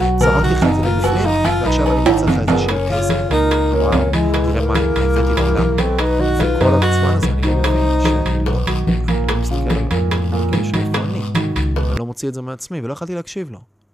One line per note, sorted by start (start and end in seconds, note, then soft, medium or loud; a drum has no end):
0.00 0.58 B1 medium
0.00 0.34 F#3 medium
0.00 0.34 F#4 medium
0.00 0.34 F#5 medium
0.00 cowbell medium
0.00 high conga soft
0.00 short guiro medium
0.21 0.41 A#4 loud
0.21 cowbell loud
0.21 high conga soft
0.21 low conga loud
0.21 low agogo loud
0.21 long guiro medium
0.41 0.75 D#3 medium
0.41 0.75 D#4 medium
0.41 0.66 F#4 loud
0.41 0.76 D#5 medium
0.41 high conga soft
0.41 low conga medium
0.62 1.59 F#1 medium
0.62 0.84 D#4 medium
0.62 cowbell medium
0.62 high conga medium
0.62 low timbale loud
0.62 low agogo medium
0.62 short guiro medium
0.82 0.99 A#3 medium
0.82 1.07 F4 loud
0.82 0.99 A#4 medium
0.82 1.00 A#5 medium
0.82 cowbell medium
0.82 high conga soft
0.82 short guiro medium
1.03 1.20 A#2 medium
1.03 1.21 A#3 medium
1.03 1.27 F#4 loud
1.03 1.21 A#4 medium
1.03 cowbell loud
1.03 high conga soft
1.03 low agogo loud
1.03 long guiro medium
1.24 1.58 F3 medium
1.24 1.48 D#4 loud
1.24 1.58 F4 medium
1.24 1.58 F5 medium
1.24 high conga soft
1.44 1.69 F4 loud
1.44 cowbell medium
1.44 high conga medium
1.44 low timbale medium
1.44 low agogo loud
1.44 short guiro medium
1.65 2.04 B1 loud
1.65 1.99 B3 medium
1.65 2.28 D#4 loud
1.65 1.99 B4 medium
1.65 2.00 B5 medium
1.65 cowbell medium
1.65 high conga soft
1.65 short guiro medium
1.86 cowbell loud
1.86 high conga soft
1.86 low agogo medium
1.86 long guiro medium
2.06 2.26 G#1 medium
2.06 2.40 D#3 medium
2.06 2.41 D#4 medium
2.06 2.41 D#5 medium
2.06 high conga soft
2.06 high timbale loud
2.06 low agogo loud
2.27 3.24 F#1 medium
2.27 cowbell medium
2.27 high conga medium
2.27 low timbale medium
2.27 short guiro medium
2.47 2.65 A#2 loud
2.47 2.65 A#3 medium
2.47 2.73 B3 medium
2.47 2.70 G#4 medium
2.47 2.65 A#4 medium
2.47 cowbell medium
2.47 high conga medium
2.47 low timbale loud
2.47 low agogo medium
2.47 short guiro medium
2.68 2.90 C#4 medium
2.68 2.89 A#4 medium
2.68 high bongo medium
2.68 high conga soft
2.68 high timbale medium
2.68 long guiro medium
2.89 3.23 C#3 medium
2.89 3.23 C#4 medium
2.89 3.23 F4 medium
2.89 3.29 F4 medium
2.89 3.28 C#5 medium
2.89 high conga soft
3.09 high bongo medium
3.09 high conga medium
3.09 high timbale medium
3.09 short guiro medium
3.30 3.88 C#2 medium
3.30 3.64 A#2 medium
3.30 3.64 A#3 medium
3.30 3.76 D#4 loud
3.30 3.72 A#4 medium
3.30 3.65 A#4 medium
3.30 high bongo soft
3.30 high conga soft
3.30 high timbale medium
3.30 short guiro medium
3.51 high bongo medium
3.51 high conga soft
3.51 high timbale medium
3.51 long guiro medium
3.71 4.06 A#2 medium
3.71 4.06 A#3 medium
3.71 4.14 C#4 medium
3.71 4.12 A#4 medium
3.71 4.06 A#4 medium
3.71 high bongo soft
3.71 high conga soft
3.92 4.90 C#2 medium
3.92 high bongo soft
3.92 low bongo medium
3.92 high conga medium
3.92 high timbale medium
3.92 low timbale medium
3.92 short guiro medium
4.13 4.30 E3 medium
4.13 4.52 G#3 medium
4.13 4.51 E4 medium
4.13 4.30 E4 medium
4.13 4.30 G#4 medium
4.13 high bongo soft
4.13 high conga medium
4.13 high timbale medium
4.13 short guiro medium
4.33 4.68 B2 medium
4.33 4.68 B3 medium
4.33 4.68 B4 medium
4.33 high bongo medium
4.33 high conga soft
4.33 high timbale medium
4.33 long guiro medium
4.54 5.81 A#3 loud
4.54 5.80 E4 medium
4.54 high conga soft
4.75 5.09 E3 medium
4.75 5.09 E4 medium
4.75 5.09 G#4 medium
4.75 high bongo medium
4.75 high conga medium
4.75 high timbale loud
4.75 short guiro medium
4.95 5.34 C2 medium
4.95 high bongo soft
4.95 high conga soft
4.95 high timbale medium
4.95 short guiro medium
5.16 5.33 A#2 medium
5.16 5.33 A#3 medium
5.16 5.33 A#4 medium
5.16 high bongo medium
5.16 high conga soft
5.16 long guiro medium
5.37 5.56 C2 medium
5.37 5.71 E3 medium
5.37 5.71 E4 medium
5.37 5.71 G4 medium
5.37 high bongo soft
5.37 high conga soft
5.37 high timbale medium
5.57 6.55 B1 medium
5.57 high bongo soft
5.57 low bongo medium
5.57 high conga medium
5.57 short guiro medium
5.78 6.12 B2 medium
5.78 6.12 B3 medium
5.78 6.02 C4 medium
5.78 6.01 A4 medium
5.78 6.12 B4 medium
5.78 high bongo soft
5.78 high conga medium
5.78 high timbale medium
5.78 short guiro medium
5.99 6.22 D#4 medium
5.99 6.21 B4 medium
5.99 high bongo medium
5.99 high conga soft
5.99 high timbale medium
5.99 long guiro medium
6.19 6.53 D#3 medium
6.19 6.53 D#4 medium
6.19 6.54 F#4 medium
6.19 6.43 F#4 loud
6.19 6.41 D#5 medium
6.19 high conga soft
6.39 6.63 F4 loud
6.39 6.61 B4 medium
6.39 high bongo medium
6.39 high conga medium
6.39 high timbale medium
6.39 short guiro medium
6.60 7.18 F#2 medium
6.60 6.94 B2 medium
6.60 6.94 B3 medium
6.60 6.82 D#4 loud
6.60 6.94 B4 medium
6.60 6.81 B4 medium
6.60 high bongo soft
6.60 high conga soft
6.60 high timbale medium
6.60 short guiro medium
6.81 7.15 F#4 loud
6.81 7.14 D#5 medium
6.81 high bongo medium
6.81 high conga soft
6.81 high timbale loud
6.81 long guiro medium
7.01 7.36 B2 medium
7.01 7.36 B3 medium
7.01 7.36 B4 medium
7.01 high bongo soft
7.01 high conga soft
7.22 8.20 C2 medium
7.22 high bongo soft
7.22 low bongo medium
7.22 high conga medium
7.22 high timbale medium
7.22 short guiro medium
7.43 7.60 D#3 medium
7.43 7.60 D#4 medium
7.43 8.64 D#4 loud
7.43 7.60 F#4 medium
7.43 8.42 C5 medium
7.43 high bongo soft
7.43 high timbale medium
7.43 short guiro medium
7.63 7.98 C3 medium
7.63 7.98 C4 medium
7.63 7.98 C5 medium
7.63 high bongo medium
7.63 high conga soft
7.63 high timbale loud
7.63 long guiro medium
7.84 high conga soft
8.04 8.39 D#3 medium
8.04 8.39 D#4 medium
8.04 8.39 F#4 medium
8.04 high bongo medium
8.04 high conga medium
8.04 high timbale medium
8.04 short guiro medium
8.25 8.64 B1 medium
8.25 high bongo soft
8.25 high conga soft
8.25 high timbale medium
8.25 short guiro medium
8.46 8.63 B2 medium
8.46 8.64 B3 medium
8.46 8.64 B4 medium
8.46 high bongo medium
8.46 high conga soft
8.46 long guiro medium
8.67 8.86 B1 medium
8.67 9.01 D#3 medium
8.67 9.01 D#4 medium
8.67 9.01 F#4 medium
8.67 high bongo soft
8.67 high conga soft
8.67 high timbale medium
8.87 9.85 A#1 medium
8.87 high bongo soft
8.87 low bongo medium
8.87 high conga medium
8.87 short guiro medium
9.08 9.42 A#2 medium
9.08 9.42 A#3 medium
9.08 9.43 A#4 medium
9.08 high bongo soft
9.08 high conga medium
9.08 high timbale medium
9.08 short guiro medium
9.28 high bongo medium
9.28 high conga soft
9.28 high timbale loud
9.28 long guiro medium
9.50 9.84 C#3 medium
9.50 9.84 C#4 medium
9.50 9.84 F4 medium
9.50 high conga soft
9.70 high bongo medium
9.70 high conga medium
9.70 high timbale medium
9.70 short guiro medium
9.91 10.49 F2 medium
9.91 10.25 A#2 medium
9.91 10.25 A#3 medium
9.91 10.25 A#4 medium
9.91 high bongo soft
9.91 high conga soft
9.91 high timbale medium
9.91 short guiro medium
10.11 high bongo medium
10.11 high conga soft
10.11 high timbale medium
10.11 long guiro medium
10.32 10.66 A#2 medium
10.32 10.66 A#3 medium
10.32 10.66 A#4 medium
10.32 high bongo soft
10.32 high conga soft
10.53 11.50 G#2 medium
10.53 high bongo soft
10.53 low bongo medium
10.53 high conga medium
10.53 high timbale medium
10.53 short guiro medium
10.73 10.90 D#3 medium
10.73 10.91 D#4 medium
10.73 10.91 F#4 medium
10.73 high bongo soft
10.73 high conga medium
10.73 high timbale medium
10.73 short guiro medium
10.94 11.28 B2 medium
10.94 11.28 B3 medium
10.94 11.28 B4 medium
10.94 high bongo medium
10.94 high conga soft
10.94 high timbale medium
10.94 long guiro medium
11.15 high conga soft
11.35 11.69 D#3 medium
11.35 11.70 D#4 medium
11.35 11.70 F#4 medium
11.35 high bongo medium
11.35 high conga medium
11.35 high timbale medium
11.35 short guiro medium
11.56 11.94 C#2 medium
11.56 high bongo soft
11.56 high conga soft
11.56 high timbale medium
11.56 short guiro medium
11.76 11.93 B2 medium
11.76 11.94 B3 medium
11.76 11.94 B4 medium
11.76 high bongo medium
11.76 high conga soft
11.76 long guiro medium